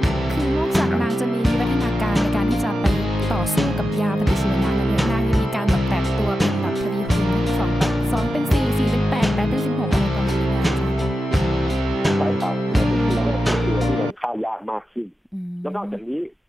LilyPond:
<<
  \new Staff \with { instrumentName = "Tonewheel organ" } { \time 4/4 \key c \mixolydian \tempo 4 = 85 << { <a' g'' c'''>2 <bes' f'' d'''>2 | <c'' aes'' ees'''>2 <a' g'' c'''>2~ | <a' g'' c'''>2 <bes' f'' d'''>2 | <c'' aes'' ees'''>2 <a' g'' c'''>2~ |
<a' g'' c'''>2 <bes' f'' d'''>2 | } \\ { e''2 d''2 | ees''2 e''2 | e''2 d''2 | ees''2 e''2~ |
e''2 d''2 | } >> }
  \new Staff \with { instrumentName = "Steel-string acoustic guitar" } { \time 4/4 \key c \mixolydian <c e g c' e' a'>8 <g c' e' a'>8 <g c' e' a'>4 <bes, f bes d' f' bes'>8 <bes d' f' bes'>8 <bes d' f' bes'>8 <bes d' f' bes'>8 | <aes ees' aes' c''>8 <ees' aes' c''>8 <aes ees' aes' c''>4 <c e g c' e' a'>8 <g c' e' a'>8 <g c' e' a'>8 <g c' e' a'>8 | <c e g c' e' a'>8 <g c' e' a'>8 <g c' e' a'>4 <bes, f bes d' f' bes'>8 <bes d' f' bes'>8 <bes d' f' bes'>8 <bes d' f' bes'>8 | <aes ees' aes' c''>8 <ees' aes' c''>8 <aes ees' aes' c''>4 <c e g c' e' a'>8 <g c' e' a'>8 <g c' e' a'>8 <g c' e' a'>8 |
<c e g c' e' a'>8 <g c' e' a'>8 <g c' e' a'>4 <bes, f bes d' f' bes'>8 <bes d' f' bes'>8 <bes d' f' bes'>8 <bes d' f' bes'>8 | }
  \new Staff \with { instrumentName = "Overdriven electric guitar" } { \time 4/4 \key c \mixolydian <c g c' e' g'>2 <bes, d f bes d' bes'>2 | <aes, ees aes c' ees' aes'>2 <c g c' e' g'>2 | <c g c' e' g'>2 <bes, d f bes d' bes'>2 | <aes, ees aes c' ees' aes'>2 <c g c' e' g'>2 |
<c g c' e' g'>2 <bes, d f bes d' bes'>2 | }
  \new Staff \with { instrumentName = "Fingered electric bass" } { \clef bass \time 4/4 \key c \mixolydian c,4 f,8 r8 bes,,2 | aes,,4 bes,,8 r8 c,2 | c,4 g,8 r8 bes,,2 | aes,,4 b,,8 r8 c,2 |
c,4 g,8 r8 bes,,2 | }
  \new DrumStaff \with { instrumentName = "Drums" } \drummode { \time 4/4 <hh bd>8 hh8 <hh sn>8 hh8 <hh bd>8 hh8 <hh sn>8 hh8 | <hh bd>8 hh8 <hh sn>8 hh8 <hh bd>8 hh8 <hh sn>8 <hh bd>8 | <hh bd>8 hh8 <hh sn>8 hh8 <hh bd>8 hh8 <hh sn>8 hh8 | <hh bd>8 hh8 <hh sn>8 hh8 <hh bd>8 hh8 <hh sn>8 hh8 |
<hh bd>8 hh8 <hh sn>8 hh8 <hh bd>8 hh8 <hh sn>8 hh8 | }
>>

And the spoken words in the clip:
คือนอกจากครับนางจะมีวิวัฒนาการในการที่จะไปต่อสู้กับยาปฏิชีวนะแล้วเนี่ยนางยังมีการแบบแตกตัวเป็นแบบทวีคูณไหมสองแบบสองเป็นสี่สี่เป็นแปดแปดเป็นสิบหกอะไรประมาณนี้ไหมคะอาจารย์ๆใช่ครับแล้วก็อืมแล้วก็เจอตัวที่มันฆ่ายากมากขึ้นอืมแล้วนอกจากนี้